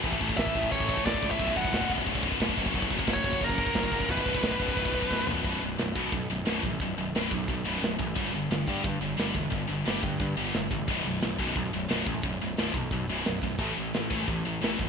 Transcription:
<<
  \new Staff \with { instrumentName = "Lead electric guitar" } { \time 4/4 \key b \minor \tempo 4 = 177 r4 e''4 cis''4 d''8. e''16~ | e''8 fis''4 r2 r8 | r4 cis''4 ais'2 | b'2.~ b'8 r8 |
r1 | r1 | r1 | r1 |
r1 | r1 | r1 | }
  \new Staff \with { instrumentName = "Distorted electric guitar" } { \clef bass \time 4/4 \key b \minor <a, e a>8 <a, e a>8 <a, e a>8 <a, e a>8 <a, e a>8 <a, e a>8 <a, e a>8 <a, e a>8 | <b,, fis, b,>8 <b,, fis, b,>8 <b,, fis, b,>8 <b,, fis, b,>8 <b,, fis, b,>8 <b,, fis, b,>8 <b,, fis, b,>8 <fis, cis fis>8 | <fis, cis fis>8 <fis, cis fis>8 <fis, cis fis>8 <fis, cis fis>8 <fis, cis fis>8 <fis, cis fis>8 <fis, cis fis>8 <fis, cis fis>8 | <b,, fis, b,>8 <b,, fis, b,>8 <b,, fis, b,>8 <b,, fis, b,>8 <b,, fis, b,>8 <b,, fis, b,>8 <b,, fis, b,>8 <b,, fis, b,>8 |
<b,, fis, b,>8 <b,, fis,>8 <b,, fis,>8 <b,, fis, b,>8 <b,, fis,>8 <b,, fis,>8 <b,, fis, b,>8 <b,, fis,>8 | <b,, fis,>8 <b,, fis,>8 <b,, fis, b,>8 <b,, fis,>8 <b,, fis,>8 <b,, fis, b,>8 <b,, fis,>8 <b,, fis,>8 | <g, d g>8 <g, d>8 <g, d>8 <g, d g>8 <g, d>8 <g, d>8 <g, d g>8 <g, d>8 | <g, d>8 <g, d>8 <g, d g>8 <g, d>8 <g, d>8 <g, d g>8 <g, d>8 <g, d>8 |
<b,, fis, b,>8 <b,, fis,>8 <b,, fis,>8 <b,, fis, b,>8 <b,, fis,>8 <b,, fis,>8 <b,, fis, b,>8 <b,, fis,>8 | <b,, fis,>8 <b,, fis,>8 <b,, fis, b,>8 <b,, fis,>8 <b,, fis,>8 <b,, fis, b,>8 <b,, fis,>8 <b,, fis,>8 | <a, e a>8 <a, e>8 <a, e>8 <a, e a>8 <a, e>8 <a, e>8 <a, e a>8 <a, e>8 | }
  \new Staff \with { instrumentName = "Picked electric bass" } { \clef bass \time 4/4 \key b \minor a,,8 a,,8 a,,8 a,,8 a,,4 a,,8 cis,8 | b,,,8 b,,,8 b,,,8 b,,,8 b,,,4 b,,,8 fis,,8 | fis,,8 fis,,8 fis,,8 fis,,8 fis,,4 fis,,8 fis,,8 | b,,,8 b,,,8 b,,,8 b,,,8 b,,,4 b,,,8 b,,,8 |
b,,,8 b,,,8 b,,,8 b,,8 b,,8 b,,,8 b,,,8 a,,8 | b,,,8 b,,,8 b,,,8 b,,8 b,,8 b,,,8 b,,,8 a,,8 | g,,8 g,,8 g,,8 g,8 g,8 g,,8 g,,8 e,,8 | g,,8 g,,8 g,,8 g,8 g,8 g,,8 g,,8 a,,8 |
b,,,8 b,,,8 b,,,8 b,,8 b,,8 b,,,8 b,,,8 a,,8 | b,,,8 b,,,8 b,,,8 b,,8 b,,8 b,,,8 b,,,8 b,,,8 | a,,8 a,,8 a,,8 a,,8 a,,8 a,,8 a,,8 g,,8 | }
  \new DrumStaff \with { instrumentName = "Drums" } \drummode { \time 4/4 <cymc bd>16 bd16 bd16 bd16 <cymc bd sn>16 bd16 bd16 bd16 <cymc bd>16 bd16 bd16 bd16 <cymc bd sn>16 bd16 bd16 bd16 | <cymc bd>16 bd16 bd16 bd16 <cymc bd sn>16 bd16 bd16 bd16 <cymc bd>16 bd16 bd16 bd16 <cymc bd sn>16 bd16 bd16 bd16 | <cymc bd>16 bd16 bd16 bd16 <cymc bd sn>16 bd16 bd16 bd16 <cymc bd>16 bd16 bd16 bd16 <cymc bd sn>16 bd16 bd16 bd16 | <cymc bd>16 bd16 bd16 bd16 <cymc bd sn>16 bd16 bd16 bd16 <cymc bd>16 bd16 bd16 bd16 <bd sn>8 tomfh8 |
<hho bd>8 hho8 <hho sn>8 <hho bd>8 <hho bd>8 hho8 <hho sn>8 <hho bd>8 | <hho bd>8 hho8 <hho sn>8 <hho bd>8 <hho bd>8 hho8 <hho sn>8 <hho bd>8 | <hho bd>8 hho8 <hho sn>8 <hho bd>8 <hho bd>8 hho8 <hho sn>8 <hho bd>8 | <hho bd>8 hho8 <hho sn>8 <hho bd>8 <hho bd>8 hho8 <hho sn>8 <hho bd>8 |
<cymc bd>8 hho8 <hho sn>8 <hho bd>8 <hho bd>8 hho8 <hho sn>8 <hho bd>8 | <hho bd>8 hho8 <hho sn>8 <hho bd>8 <hho bd>8 hho8 <hho sn>8 <hho bd>8 | <hho bd>8 hho8 <hho sn>8 <hho bd>8 <hho bd>8 hho8 <hho sn>8 <hho bd>8 | }
>>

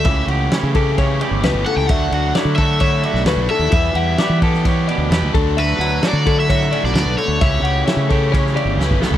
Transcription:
<<
  \new Staff \with { instrumentName = "Overdriven electric guitar" } { \time 4/4 \key d \major \tempo 4 = 130 e''8 r2. fis''16 g''16 | fis''4 r8 e''4. r8 e''8~ | e''4. r2 r8 | b'4 d''8. e''4 d''16 d''8 cis''8~ |
cis''2. r4 | }
  \new Staff \with { instrumentName = "Clean electric guitar" } { \time 4/4 \key d \major e''8 fis''8 e''8 a'8 cis''8 d''8 b'8 a'8 | e''8 fis''8 d''8 a'8 cis''8 d''8 b'8 a'8 | e''8 fis''8 d''8 a'8 cis''8 d''8 b'8 a'8 | e''8 fis''8 d''8 a'8 cis''8 d''8 b'8 a'8 |
e''8 fis''8 e''8 a'8 cis''8 d''8 b'8 a'8 | }
  \new Staff \with { instrumentName = "Clean electric guitar" } { \time 4/4 \key d \major << { fis'8 g'8 cis'8 g'8 cis'8 g'4. | r8 fis'8 e'8 fis'8 e'8 fis'8 cis'16 e'16 a16 b16 | r8 g'8 g'8 g'8 g'8 g'8 g'8 r8 | fis'8 e'8 fis'8 e'8 fis'8 cis'16 e'16 b8 r8 |
r8 g'8 cis'8 g'8 cis'8 g'8 cis'8 b8 | } \\ { cis4 e4. cis8 b,8 cis8 | d4 fis4. a,4. | e4 b4. b,4 d8~ | d8 fis4. a,4. d8 |
cis4 e4. cis4. | } >> }
  \new Staff \with { instrumentName = "Overdriven electric guitar" } { \time 4/4 \key d \major <cis e a e' g'>4. <cis e a e' g'>4. <cis e a e' g'>4 | <d fis a d' fis'>4. <d fis a d' fis'>4. <d fis a d' fis'>4 | <e g b e'>4. <e g b e'>4. <e g b e'>8 <d fis a d' fis'>8~ | <d fis a d' fis'>4 <d fis a d' fis'>4. <d fis a d' fis'>4 r8 |
<cis e a e' g'>4. <cis e a e' g'>4. <cis e a e' g'>4 | }
  \new Staff \with { instrumentName = "Fingered electric bass" } { \clef bass \time 4/4 \key d \major cis,8 cis,8 r16 cis4. g,,16 cis,16 g,,16 r16 cis,16 | d,8 d,8 r16 d4. b,,16 d,16 b,,16 r16 ees,16 | e,8 e,8 r16 e4. d,16 e,16 d,16 d,8~ | d,8 d,8 r16 d4. b,,16 d,16 b,,16 r16 d,16 |
cis,8 cis,8 r16 cis4. g,,16 cis,16 g,,16 r16 cis,16 | }
  \new DrumStaff \with { instrumentName = "Drums" } \drummode { \time 4/4 <bd cymr>8 cymr8 <cymr sn>8 <bd cymr>8 <bd cymr>8 cymr8 <cymr sn>8 cymr8 | <bd cymr>8 cymr8 <cymr sn>8 <bd cymr>8 <bd cymr>8 cymr16 sn16 <cymr sn>8 cymr8 | <bd cymr>8 cymr8 <cymr sn>8 <bd cymr>16 sn16 <bd cymr>8 cymr8 <cymr sn>8 <bd cymr>8 | cymr8 cymr8 <cymr sn>8 <bd cymr>8 <bd cymr>16 sn16 cymr16 sn16 <cymr sn>8 cymr8 |
<bd cymr>8 cymr8 <cymr sn>8 <bd cymr>8 <bd cymr>16 sn16 cymr8 sn16 bd16 sn16 tomfh16 | }
>>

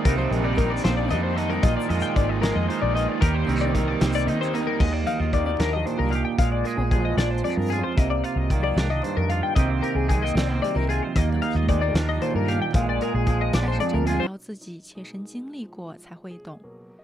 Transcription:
<<
  \new Staff \with { instrumentName = "Clean electric guitar" } { \time 6/8 \key ees \major \tempo 4. = 76 bes'16 c''16 bes'16 d''16 bes'16 d''16 c''16 d''16 ees''16 c''16 ees''16 bes'16 | ees''16 d''16 ees''16 g''16 d''16 ees''16 bes'16 ees''16 c''16 d''16 ees''16 d''16 | bes'16 c''16 bes'16 d''16 bes'16 d''16 c''16 d''16 ees''16 c''16 ees''16 bes'16 | ees''16 d''16 f''16 ees''16 d''16 d''16 bes'16 ees''16 c''16 bes'16 f''16 g''16 |
f''16 d''16 bes'16 aes'16 aes'16 ees''16 d''16 c''16 d''16 bes'16 aes'16 c''16 | ees''16 d''16 f''16 ees''16 d''16 d''16 bes'16 ees''16 c''16 bes'16 f''16 g''16 | ees''16 c''16 bes'16 aes'16 aes'16 ees''16 d''16 c''16 d''16 bes'16 aes'16 c''16 | ees''16 d''16 f''16 ees''16 d''16 d''16 bes'16 ees''16 c''16 bes'16 f''16 g''16 |
f''16 d''16 bes'16 aes'16 aes'16 ees''16 d''16 c''16 d''16 bes'16 aes'16 c''16 | }
  \new Staff \with { instrumentName = "Overdriven electric guitar" } { \time 6/8 \key ees \major <g c' d' ees'>8 <g c' d' ees'>8 <g c' d' ees'>8 <g c' d' ees'>8 <g c' d' ees'>8 <g c' d' ees'>8 | <f bes ees' f'>8 <f bes ees' f'>8 <f bes ees' f'>8 <f bes ees' f'>8 <f bes ees' f'>8 <f bes ees' f'>8 | <ees g bes ees'>8 <ees g bes ees'>8 <ees g bes ees'>8 <ees g bes ees'>8 <ees g bes ees'>8 <ees g bes ees'>8 | r2. |
r2. | r2. | r2. | r2. |
r2. | }
  \new Staff \with { instrumentName = "Clean electric guitar" } { \time 6/8 \key ees \major << { <ees bes d' ees'>8 aes16 bes8. bes8 d'4 | f'8 aes4 aes8 ees'4 | g'8 c'4 c'8 ees'4 | aes16 bes16 ees'16 f'16 bes8 d'4 g'8 |
aes8 aes'8 aes8 d'4 f'8 | bes8 f'8 bes8 d'4 f'8 | <ees bes c' g'>8 g'8 aes16 bes16 c'4 f'8 | bes8 ees'16 f'16 aes16 bes16 d'4 g'8 |
aes8 aes'8 aes8 d'4 f'8 | } \\ { c4 ees4. ees8 | bes,4 ees4. ees8 | ees,4 ees4. ees8 | ees,4 ees4 bes,4 |
bes,4 f4 f,4 | c4 ees4 g,4 | c4 ees4 c4 | ees,4 ees4 bes,4 |
bes,4 f4 f,4 | } >> }
  \new Staff \with { instrumentName = "Fingered electric bass" } { \clef bass \time 6/8 \key ees \major c,8 bes,,4 bes,,8 f,4 | bes,,16 r16 f,16 r16 aes,,8. f,16 r16 bes,,8 r16 | ees,8 c,4 c,8 ees4 | ees,8 r16 ees,8. ees,8 r16 c,8 r16 |
bes,,8 r16 bes,,8. bes,,8 r16 g,8 r16 | c,8 r16 c,8. c,8 r16 f,8 r16 | c,8 r16 c,8. c,8 r16 c,8 r16 | ees,8 r16 ees,8. ees,8 r16 g,8 r16 |
bes,,8 r16 bes,,8. bes,,8 r16 d,8 r16 | }
  \new DrumStaff \with { instrumentName = "Drums" } \drummode { \time 6/8 <hh bd>8 hh8 <hh bd>8 <hh sn>8 hh8 hh8 | <hh bd>8 hh8 <hh bd>8 <hh sn>8 hh8 hh8 | <hh bd>8 hh8 <hh bd>8 <hh sn>8 hh8 hh8 | <cymc bd>8 hh8 <hh bd>8 <hh sn>8 hh8 hh8 |
<hh bd>8 hh8 <hh bd>8 <hh sn>8 hh8 hh8 | <hh bd>8 hh8 <hh bd>8 <hh sn>8 hh8 hh8 | <hh bd>8 hh8 <hh bd>8 <hh sn>8 hh8 hh8 | <hh bd>8 hh8 <hh bd>8 <hh sn>8 hh8 hh8 |
<hh bd>8 hh8 <hh bd>8 <hh sn>8 hh8 hh8 | }
>>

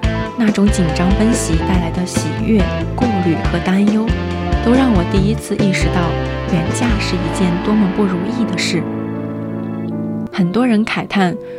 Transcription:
<<
  \new Staff \with { instrumentName = "Tonewheel organ" } { \time 4/4 \key a \mixolydian \tempo 4 = 140 <e' a' e''>1~ | <e' a' e''>1 | <d' a' d''>1~ | <d' a' d''>1 |
<e' a' cis''>1~ | <e' a' cis''>1 | }
  \new Staff \with { instrumentName = "Overdriven electric guitar" } { \time 4/4 \key a \mixolydian <a, a>8 r4 <c c'>4 <a, a>4 <e e'>8 | a,8 r8 <a a'>8 a,8 <e e'>8 a,8 <g g'>4 | <d d'>8 r4 <f f'>4 <d d'>4 <a a'>8 | d8 r8 <d' d''>8 <c c'>2 <a a'>8 |
<a, e a cis' e' a'>1~ | <a, e a cis' e' a'>1 | }
  \new Staff \with { instrumentName = "Fingered electric bass" } { \clef bass \time 4/4 \key a \mixolydian a,,8 r4 c,4 a,,4 e,8 | a,,8 r8 a,8 a,,8 e,8 a,,8 g,4 | d,8 r4 f,4 d,4 a,8 | d,8 r8 d8 c,2 a,8 |
a,,1~ | a,,1 | }
  \new DrumStaff \with { instrumentName = "Drums" } \drummode { \time 4/4 <bd cymr>8 <cymr sn>8 <cymr sn>8 <bd cymr>8 cymr8 <bd cymr>8 <cymr sn>8 <bd cymr>8 | <bd cymr>8 <cymr sn>8 <cymr sn>8 cymr8 <bd cymr>8 cymr8 <cymr sn>8 <cymr sn>8 | <bd cymr>8 cymr8 <cymr sn>8 <bd cymr>8 cymr8 <bd cymr>8 <cymr sn>8 <bd cymr sn>8 | <bd cymr>8 cymr8 <cymr sn>8 <bd cymr>8 cymr8 cymr8 sn16 toml16 sn16 sn16 |
<hho bd>4 r4 r4 r4 | r4 r4 r4 r4 | }
>>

